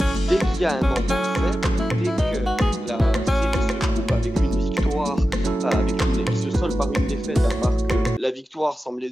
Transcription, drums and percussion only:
0.00 kick, crash, shaker
0.15 high conga, shaker
0.40 finger snap, kick, cross-stick, high conga, shaker
0.54 low conga, shaker
0.69 high conga, shaker
0.81 kick, low conga
0.96 finger snap, cross-stick, high conga, shaker
1.08 low conga, shaker
1.24 shaker
1.35 finger snap, kick, cross-stick, high conga, shaker
1.52 shaker
1.63 finger snap, kick, cross-stick, clap, high conga, shaker
1.77 high conga, shaker
1.90 finger snap, cross-stick, mid tom, low conga
2.05 shaker
2.18 kick, shaker
2.33 high conga, shaker
2.59 finger snap, cross-stick, high conga, shaker
2.72 low conga, shaker
2.87 high conga, shaker
3.00 kick, low conga
3.14 finger snap, cross-stick, high conga, shaker
3.27 low conga, shaker
3.42 shaker
3.53 finger snap, kick, cross-stick, high conga, shaker
3.69 finger snap, cross-stick, shaker
3.82 kick, clap, high conga, shaker
3.96 high conga, shaker
4.09 finger snap, kick, cross-stick, mid tom, low conga
4.23 shaker
4.36 kick, shaker
4.51 high conga, shaker
4.77 finger snap, kick, cross-stick, high conga, shaker
4.90 low conga, shaker
5.06 high conga, shaker
5.18 kick, low conga
5.32 finger snap, cross-stick, high conga, shaker
5.45 low conga, shaker
5.60 shaker
5.71 finger snap, kick, cross-stick, high conga, shaker
5.89 shaker
6.00 finger snap, kick, cross-stick, clap, high conga, shaker
6.14 high conga, shaker
6.27 finger snap, cross-stick, mid tom, low conga
6.41 shaker
6.55 kick, shaker
6.69 high conga, shaker
6.82 shaker
6.95 finger snap, kick, cross-stick, high conga, shaker
7.08 low conga, shaker
7.24 high conga, shaker
7.36 kick, open hi-hat, low conga, shaker
7.50 finger snap, cross-stick, high conga, shaker
7.63 low conga, shaker
7.78 shaker
7.90 finger snap, kick, cross-stick, high conga, shaker
8.05 finger snap, cross-stick, mid tom, shaker

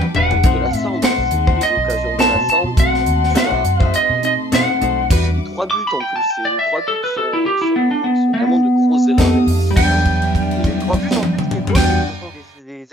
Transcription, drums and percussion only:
0.02 high tom
0.15 mid tom
0.31 floor tom
0.43 kick, closed hi-hat
0.73 closed hi-hat
1.02 snare, closed hi-hat
1.31 closed hi-hat
1.47 kick
1.61 closed hi-hat
1.90 closed hi-hat
2.19 snare, closed hi-hat
2.49 closed hi-hat
2.77 kick, closed hi-hat
2.94 snare
3.06 closed hi-hat
3.23 snare
3.35 snare, closed hi-hat
3.65 closed hi-hat
3.80 kick
3.94 closed hi-hat
4.23 closed hi-hat
4.52 snare, closed hi-hat
4.82 closed hi-hat
5.10 kick, closed hi-hat, crash
9.18 kick, snare, closed hi-hat
9.48 open hi-hat
9.77 kick, crash
10.05 kick, crash
10.22 crash
10.35 kick, crash
10.51 crash
10.64 kick, crash
10.80 crash
10.93 kick, crash
11.11 snare
11.23 high tom
11.39 mid tom
11.51 mid tom
11.67 floor tom
11.75 kick, snare, crash

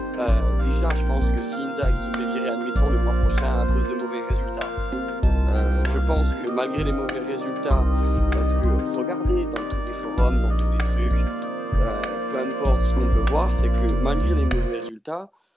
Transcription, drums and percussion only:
0.28 kick, closed hi-hat
0.90 finger snap, closed hi-hat
1.21 closed hi-hat
1.52 closed hi-hat
1.83 kick
2.14 finger snap, closed hi-hat
2.45 closed hi-hat
2.75 kick, closed hi-hat
3.23 kick
3.38 finger snap, closed hi-hat
3.69 closed hi-hat
3.99 closed hi-hat
4.30 kick
4.61 finger snap, closed hi-hat
4.77 kick
4.92 closed hi-hat
5.23 kick, closed hi-hat
5.85 finger snap, closed hi-hat
6.16 closed hi-hat
6.47 closed hi-hat
6.78 kick
7.09 finger snap, closed hi-hat
7.40 closed hi-hat
7.70 kick, closed hi-hat
8.18 kick
8.32 finger snap, closed hi-hat
8.63 closed hi-hat
8.94 closed hi-hat
9.25 kick
9.56 finger snap, closed hi-hat
9.72 kick
9.87 closed hi-hat
10.18 kick, closed hi-hat
10.80 finger snap, closed hi-hat
11.11 closed hi-hat
11.42 closed hi-hat
11.72 kick
12.04 finger snap, closed hi-hat
12.34 closed hi-hat
12.65 kick, closed hi-hat
13.12 kick
13.27 finger snap, closed hi-hat
13.58 closed hi-hat
13.89 closed hi-hat
14.20 closed hi-hat
14.51 finger snap, closed hi-hat
14.82 closed hi-hat

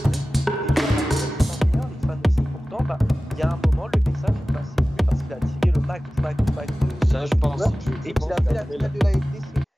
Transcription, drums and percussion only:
0.04 high conga, low conga
0.14 closed hi-hat
0.34 closed hi-hat, high conga
0.47 cross-stick
0.69 high conga
0.77 snare, closed hi-hat
0.90 low conga
0.98 closed hi-hat
1.11 cross-stick, closed hi-hat, high conga
1.12 closed hi-hat
1.16 closed hi-hat
1.19 closed hi-hat
1.40 open hi-hat, high conga, low conga
1.53 closed hi-hat
1.61 kick, muted conga
1.74 high conga
1.82 closed hi-hat, muted conga
2.03 closed hi-hat, high conga
2.25 kick
2.38 high conga
2.46 closed hi-hat
2.67 closed hi-hat
2.79 closed hi-hat, high conga
2.81 closed hi-hat
2.85 closed hi-hat
2.88 closed hi-hat
3.00 low conga
3.09 closed hi-hat, muted conga, high conga
3.30 closed hi-hat, muted conga
3.43 high conga
3.51 closed hi-hat, muted conga
3.64 kick
3.72 closed hi-hat, high conga
3.94 kick
4.06 high conga
4.15 closed hi-hat
4.27 low conga
4.36 closed hi-hat
4.48 closed hi-hat, high conga
4.50 closed hi-hat
4.54 closed hi-hat
4.57 closed hi-hat
4.78 kick, closed hi-hat, muted conga, high conga, low conga
4.99 kick, muted conga
5.11 high conga
5.20 closed hi-hat, muted conga
5.42 closed hi-hat, high conga
5.63 kick
5.75 high conga
5.84 closed hi-hat
6.05 closed hi-hat
6.17 closed hi-hat, high conga
6.19 closed hi-hat
6.23 closed hi-hat
6.26 closed hi-hat
6.39 low conga
6.47 closed hi-hat, muted conga, high conga
6.68 closed hi-hat, muted conga
6.81 high conga
6.90 closed hi-hat, muted conga
7.02 kick
7.10 closed hi-hat, high conga
7.32 kick
7.44 high conga
7.53 closed hi-hat
7.65 low conga
7.74 closed hi-hat
7.87 closed hi-hat, high conga
7.88 closed hi-hat
7.92 closed hi-hat
7.95 closed hi-hat
8.16 kick, closed hi-hat, muted conga, high conga, low conga
8.29 closed hi-hat
8.37 kick, closed hi-hat, muted conga
8.50 high conga
8.59 closed hi-hat, muted conga
8.80 closed hi-hat, high conga
9.01 kick
9.14 high conga
9.22 closed hi-hat
9.43 closed hi-hat
9.56 closed hi-hat, high conga
9.57 closed hi-hat

